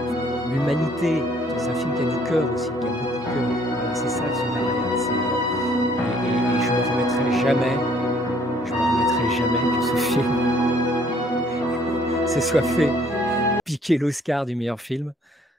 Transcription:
Already playing: grand piano E2 B2 F#3 B3 F#4, cello section E2, viola section B3 E4, violin section F#4 B4 G#5
0.09 grand piano B2, violin section F#5
0.32 grand piano B3
0.56 cello section E2, grand piano E2, viola section B3 E4, violin section F#4 B4 E5
0.80 grand piano F#3
1.01 grand piano F#4, violin section D#5
1.27 grand piano B3
1.46 grand piano B2, violin section E5
1.70 grand piano B3
1.91 grand piano F#3, violin section E5
2.14 grand piano B2
2.37 grand piano F#4
2.59 grand piano B3
2.81 grand piano B2, violin section G#5
3.05 grand piano B3
3.25 grand piano B1, cello section B2, viola section B3 D#4, violin section F#4 B4 F#5
3.48 grand piano F#3
3.71 grand piano D#4
3.94 grand piano B3
4.14 grand piano F#2, violin section A#5
4.38 grand piano B3
4.60 grand piano F#3, violin section B5
4.85 grand piano F#2
5.08 grand piano D#4
5.30 grand piano B3
5.52 grand piano F#2
5.75 grand piano B3
5.98 grand piano B1, cello section B2, viola section B3 D#4, violin section F#4 B4 G#5
6.22 grand piano F#3
6.44 grand piano D#4
6.67 grand piano B3
6.90 grand piano F#2
7.12 grand piano B3
7.35 grand piano F#3, violin section F#5
7.57 grand piano F#2
7.81 grand piano D#4
8.03 grand piano B3
8.26 grand piano F#2
8.49 grand piano B3
8.71 cello section E2, grand piano E2, viola section B3 E4, violin section F#4 B4 A#5
8.93 grand piano F#3
9.16 grand piano E4, violin section B5
9.39 grand piano B3
9.63 grand piano B2
9.86 grand piano B3
10.10 grand piano F#3, violin section G#5
10.34 grand piano B2
10.59 grand piano E4
10.84 grand piano B3
11.09 grand piano B2, violin section F#5
11.35 grand piano B3
11.60 cello section E2, grand piano E2, viola section B3 E4, violin section F#4 B4 E5
11.87 grand piano F#3
12.12 grand piano E4
12.36 grand piano B3
12.61 grand piano B2
12.87 grand piano B3
13.09 grand piano F#3, cello section G#3, violin section G#4 G#5, viola section G#4, oboe G#5
13.38 grand piano B2

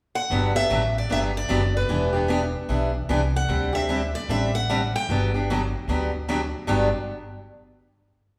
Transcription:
0.15 steel-string acoustic guitar F#5
0.30 upright bass G1, steel-string acoustic guitar D3 F#3 B3 D4 G4
0.55 steel-string acoustic guitar B3 D4 G4 E5
0.70 upright bass A1, steel-string acoustic guitar D3 F#3 B3 D4 G4
0.98 steel-string acoustic guitar D5
1.09 upright bass G1, steel-string acoustic guitar D3 F#3 B3 D4 G4 E5
1.37 steel-string acoustic guitar D5
1.49 upright bass F#1, steel-string acoustic guitar D3 F#3 B3 D4 G4
1.77 steel-string acoustic guitar B4
1.89 upright bass E1, steel-string acoustic guitar E3 B3 D4 G4
2.13 steel-string acoustic guitar B3 D4 G4
2.28 steel-string acoustic guitar E3 B3 D4 G4
2.69 upright bass B1, steel-string acoustic guitar E3 B3 D4 G4
3.09 upright bass C2, steel-string acoustic guitar E3 B3 D4 G4
3.36 steel-string acoustic guitar F#5
3.49 upright bass D2, steel-string acoustic guitar D3 G3 C4 D4 G4
3.73 steel-string acoustic guitar C4 D4 G4 E5
3.89 steel-string acoustic guitar D3 G3 C4 D4 G4
4.15 steel-string acoustic guitar D5
4.29 upright bass A1, steel-string acoustic guitar D3 G3 C4 D4 G4 E5
4.55 steel-string acoustic guitar F#5
4.70 steel-string acoustic guitar D3 G3 C4 D4 G4
4.96 steel-string acoustic guitar G5
5.09 upright bass G1, steel-string acoustic guitar D3 F#3 B3 D4 G4
5.34 steel-string acoustic guitar B3 D4 G4
5.50 steel-string acoustic guitar D3 F#3 B3 D4 G4
5.88 upright bass D2, steel-string acoustic guitar D3 F#3 B3 D4 G4
6.28 steel-string acoustic guitar D3 F#3 B3 D4 G4
6.67 upright bass G1, steel-string acoustic guitar G2 D3 F#3 B3 D4 G4

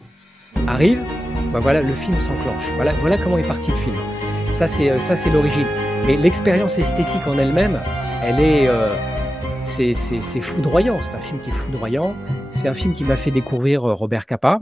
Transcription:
Already playing: reverse cymbal
0.55 double bass section D#2, cello section D#2, trombone section D#3 D#4, timpani D#3, viola section D#4 A#4, french horn section F#4, violin section F#4 A#5, trumpet A#5, taiko, sub drop
0.82 viola section D#4 A#4, violin section A#5
1.08 double bass section D#2, cello section D#2, viola section D#4 A#4, violin section A#5
1.35 viola section D#4 A#4, violin section A#5, taiko
1.59 cello section D#2, double bass section D#2, viola section D#4 A#4, french horn section G#4, violin section G#4 A#5, taiko low
1.78 violin section F#4, french horn section F#4
1.86 viola section D#4 A#4, violin section A#5
1.94 violin section F4, french horn section F4
2.12 cello section D#2, double bass section D#2, viola section D#4 A#4, violin section F#4 A#5, french horn section F#4, taiko
2.38 viola section D#4 A#4, violin section A#5
2.63 cello section D#2, double bass section D#2, viola section D#4 A#4, violin section A#4 A#5, french horn section A#4
2.90 viola section D#4 A#4, violin section A#5, taiko
3.15 cello section D#2, double bass section D#2, viola section D#4 A#4, violin section A#4 A#5, french horn section A#4, taiko low
3.34 violin section C5, french horn section C5
3.43 viola section D#4 A#4, violin section A#5
3.51 violin section A#4, french horn section A#4
3.68 double bass section G#1, cello section G#2, trombone section D#3 C4, viola section D#4 G#4, violin section G#4 C6, french horn section G#4, trumpet G#5, taiko
3.95 viola section D#4 G#4, violin section C6
4.20 double bass section G#1, cello section G#2, viola section D#4 G#4, violin section C6
4.46 viola section D#4 G#4, violin section C6, taiko
4.72 double bass section G#1, cello section G#2, viola section D#4 G#4, french horn section F#4, violin section F#4 C6, taiko low
4.98 viola section D#4 G#4, violin section C6
5.24 double bass section G#1, cello section G#2, viola section D#4 G#4, violin section G#4 C6, french horn section G#4, taiko
5.50 viola section D#4 G#4, violin section C6
5.76 double bass section G#1, cello section G#2, viola section D#4 G#4, violin section C6
6.02 viola section D#4 G#4, violin section C6, taiko
6.28 double bass section G#1, cello section G#2, viola section D#4 G#4, french horn section C5, violin section C5 C6, taiko low
6.54 viola section D#4 G#4, violin section C6
6.80 double bass section C2, trombone section C3 C4, cello section C3, viola section C4 G4, violin section F5 C6, french horn section F5, trumpet G5, taiko
7.07 viola section C4 G4, violin section C6
7.33 double bass section C2, cello section C3, viola section C4 G4, violin section C6
7.57 viola section C4 G4, french horn section D#5, violin section D#5 C6, taiko
7.85 double bass section C2, cello section C3, viola section C4 G4, french horn section F5, violin section F5 C6, taiko low
8.02 french horn section F#4, violin section F#5
8.12 viola section C4 G4, violin section C6
8.20 violin section F5, french horn section F5
8.37 double bass section C2, cello section C3, viola section C4 G4, violin section D#5 C6, french horn section D#5, taiko
8.63 viola section C4 G4, violin section C6
8.89 double bass section C2, cello section C3, viola section C4 G4, violin section C6
9.16 viola section C4 G4, violin section C6, taiko
9.42 double bass section C2, cello section C3, viola section C4 G4, french horn section C5, violin section C5 C6, taiko low
9.67 viola section C4 G4, violin section C6
9.94 double bass section F1, cello section F2, trombone section C3 C4, viola section G#3 F4, french horn section F4, violin section F4 C6, trumpet G#5, taiko
10.20 viola section G#3 F4, violin section C6
10.46 double bass section F1, cello section F2, viola section G#3 F4, french horn section G#4, violin section G#4 C6
10.72 viola section G#3 F4, violin section C6, taiko
10.97 double bass section F1, cello section F2, viola section G#3 F4, french horn section C5, violin section C5 C6, taiko low
11.16 violin section A#4, french horn section A#4
11.24 viola section G#3 F4, violin section C6
11.33 violin section G#4, french horn section G#4
11.48 double bass section G1, cello section G2, trombone section D3 B3, viola section G3 F4, french horn section G#4, violin section G#4 B5, trumpet F5, taiko
11.76 viola section G3 F4, violin section B5
12.02 double bass section G1, cello section G2, viola section G3 F4, violin section G4 B5, french horn section G4
12.27 viola section G3 F4, violin section B5, taiko mid
12.54 double bass section G1, cello section G2, viola section G3 F4, french horn section F#4, violin section F#5 B5, taiko mid
12.79 viola section G3 F4, violin section B5, taiko low
13.06 double bass section C2, cello section C2, timpani C3, french horn section D#4, violin section G4 C5 D#5, viola section C5 D#5, taiko
13.33 double bass section C2, cello section C2, viola section C5 D#5, violin section D#5 G5

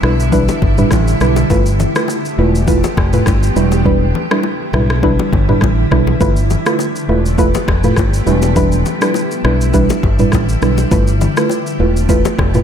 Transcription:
Already playing: ambient pad D3 G3 E4, downlifter
0.03 fingered electric bass B1, synth pluck G3 D4 E4 B4, cross-stick
0.20 shaker
0.32 synth pluck G3 D4 E4 B4, kick, low conga, shaker
0.48 low bongo, shaker
0.62 fingered electric bass G1, kick, low bongo
0.78 synth pluck G3 D4 E4 B4, mid tom, shaker
0.91 fingered electric bass A1, kick, cross-stick, high bongo, shaker
1.08 shaker
1.21 fingered electric bass B1, synth pluck G3 D4 E4 B4, cross-stick, shaker
1.36 low bongo, shaker
1.50 fingered electric bass G1, ambient pad F3 A3 B3 G4, synth pluck A3 E4 F4 B4, kick, low conga, shaker
1.66 shaker
1.80 low bongo, low conga, shaker
1.96 synth pluck A3 E4 F4 B4, cross-stick, shaker
2.08 high bongo, shaker
2.25 shaker
2.38 fingered electric bass E1, synth pluck A3 E4 F4 B4
2.55 shaker
2.67 synth pluck A3 E4 F4 B4, kick, low conga, shaker
2.84 low bongo, shaker
2.97 fingered electric bass F1, kick, cross-stick, low bongo
3.13 synth pluck A3 E4 F4 B4, mid tom, shaker
3.26 fingered electric bass G1, kick, cross-stick, high bongo, shaker
3.43 shaker
3.56 fingered electric bass E1, ambient pad D3 G3 E4, synth pluck G3 D4 E4 B4, shaker
3.72 low bongo, shaker
3.85 synth pluck G3 D4 E4 B4, kick, low conga
4.15 low bongo, low conga
4.31 synth pluck G3 D4 E4 B4, cross-stick
4.43 high bongo
4.73 fingered electric bass B1, synth pluck G3 D4 E4 B4, cross-stick, mid tom
4.90 cross-stick
5.03 synth pluck G3 D4 E4 B4, kick, high bongo, low conga
5.19 low bongo
5.33 fingered electric bass G1, kick, high bongo, low bongo
5.48 synth pluck G3 D4 E4 B4, mid tom
5.61 fingered electric bass A1, kick, cross-stick, high bongo
5.91 fingered electric bass B1, synth pluck G3 D4 E4 B4, kick, cross-stick
6.07 low bongo
6.20 fingered electric bass G1, ambient pad F3 A3 B3 G4, synth pluck A3 E4 F4 B4, kick, low conga, shaker
6.36 shaker
6.50 low bongo, low conga, shaker
6.66 synth pluck A3 E4 F4 B4, cross-stick, shaker
6.79 high bongo, shaker
6.96 shaker
7.09 fingered electric bass E1, synth pluck A3 E4 F4 B4
7.26 shaker
7.38 synth pluck A3 E4 F4 B4, kick, low conga, shaker
7.54 low bongo, shaker
7.68 fingered electric bass F1, kick, cross-stick, low bongo
7.84 synth pluck A3 E4 F4 B4, mid tom, shaker
7.96 fingered electric bass G1, kick, cross-stick, high bongo, shaker
8.14 shaker
8.26 fingered electric bass E1, ambient pad D3 G3 E4, synth pluck G3 D4 E4 B4, shaker
8.42 low bongo, shaker
8.56 synth pluck G3 D4 E4 B4, kick, low conga, shaker
8.72 shaker
8.86 low bongo, low conga, shaker
9.01 synth pluck G3 D4 E4 B4, cross-stick, shaker
9.14 high bongo, shaker
9.31 shaker
9.44 fingered electric bass B1, synth pluck G3 D4 E4 B4, cross-stick
9.61 shaker
9.73 synth pluck G3 D4 E4 B4, kick, low conga, shaker
9.90 low bongo, shaker
10.03 fingered electric bass G1, kick, low bongo
10.19 synth pluck G3 D4 E4 B4, mid tom, shaker
10.32 fingered electric bass A1, kick, cross-stick, high bongo, shaker
10.49 shaker
10.62 fingered electric bass B1, synth pluck G3 D4 E4 B4, cross-stick, shaker
10.78 low bongo, shaker
10.91 fingered electric bass G1, ambient pad F3 A3 B3 G4, synth pluck A3 E4 F4 B4, kick, low conga, shaker
11.07 shaker
11.21 low bongo, low conga, shaker
11.37 synth pluck A3 E4 F4 B4, cross-stick, shaker
11.49 high bongo, shaker
11.67 shaker
11.79 fingered electric bass E1, synth pluck A3 E4 F4 B4
11.96 shaker
12.09 synth pluck A3 E4 F4 B4, kick, low conga, shaker
12.25 low bongo, shaker
12.39 fingered electric bass F1, kick, cross-stick, low bongo
12.54 synth pluck A3 E4 F4 B4, mid tom, shaker

